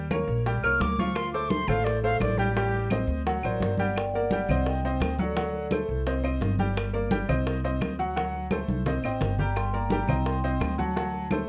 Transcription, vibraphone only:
3.45 A#4 D5
3.80 D5 F#5
3.96 D5 G5
4.13 D5 F#5
4.50 D5 F#5
4.67 D#5 G5
5.21 A4 D5
9.03 D#5 G5
9.41 G5 A#5
9.56 G5 C6
9.74 G5 A#5
10.09 A#5
10.26 G5 C6
10.78 F#5 A5

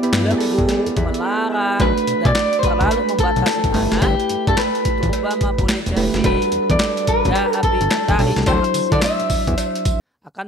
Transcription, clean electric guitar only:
1.82 B4
2.26 D5
2.59 C5
2.65 B4
3.20 A4
4.03 G4
4.48 A4
4.59 B4
6.26 B4
6.71 D5
7.09 B4
7.53 A4
7.64 A4
8.48 C5
8.93 D5
9.03 E5

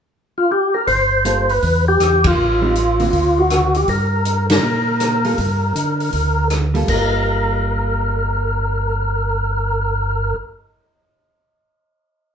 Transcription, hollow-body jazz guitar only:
1.25 G3 A#3 F4 A4
2.62 G3 C4 D#4
3.00 D3 A#3 C4 F#4
5.25 G3 A#3 F4 A4
6.74 G3 A#3 F4 A4
6.85 G3
6.90 A#3 F4

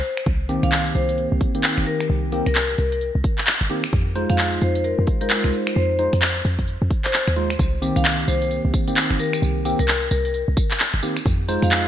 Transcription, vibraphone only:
Already playing: C5
0.63 F5
0.95 C5
1.09 C5
1.86 A#4
2.46 A#4
2.55 A#4
2.78 A#4
2.92 A#4
4.29 F5
4.62 C5
4.76 C5
4.84 A#4
5.21 A#4
5.76 C5
5.90 C5
7.04 C5
7.96 F5
8.28 C5
8.42 C5
9.20 A#4
9.79 A#4
9.88 A#4
10.11 A#4
10.25 A#4
11.63 F5

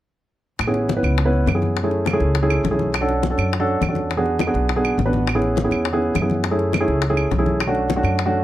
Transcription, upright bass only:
0.59 A1
1.03 C#2
1.46 F#2
2.20 C#2
2.64 B1
3.38 F#2
3.81 E2
4.54 B1
4.98 A1
5.71 E2
6.15 F#2
6.88 C#2
7.31 B1
8.03 F#2

